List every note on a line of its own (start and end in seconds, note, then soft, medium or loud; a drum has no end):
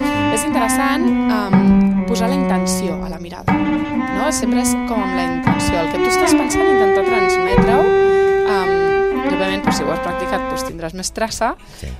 0.02 0.50 D4 medium
0.53 1.00 C4 medium
1.02 1.48 B3 medium
1.49 1.90 G3 medium
1.49 taiko rim medium
1.49 taiko high medium
1.93 2.00 G3 soft
1.99 2.99 F#3 medium
3.48 3.56 D4 medium
3.48 taiko rim medium
3.48 taiko high medium
3.57 3.63 D4 medium
3.64 3.70 D4 medium
3.71 3.77 D4 medium
3.78 3.82 D4 medium
3.83 3.90 D4 medium
3.96 4.42 C4 medium
4.44 4.91 B3 medium
4.94 5.42 C4 medium
5.46 5.94 D4 medium
5.46 taiko rim medium
5.46 taiko high medium
5.97 6.31 F#4 medium
6.31 6.47 D4 medium
6.50 7.00 G4 medium
7.03 7.46 F#4 medium
7.49 7.58 B4 medium
7.57 8.61 G4 medium
7.57 taiko rim soft
7.57 taiko high medium
8.62 9.10 G4 medium
9.14 9.63 D4 medium
9.66 10.69 C4 medium
9.66 taiko rim medium
9.66 taiko high medium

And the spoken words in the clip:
Mm. És interessant um, posar la intenció a la mirada. No? Sempre és com amb la intenció. El que tu estàs pensant, intentar transmetre-ho, um, i òbviament, doncs, si ho has practicat, doncs, tindràs més traça, Sí.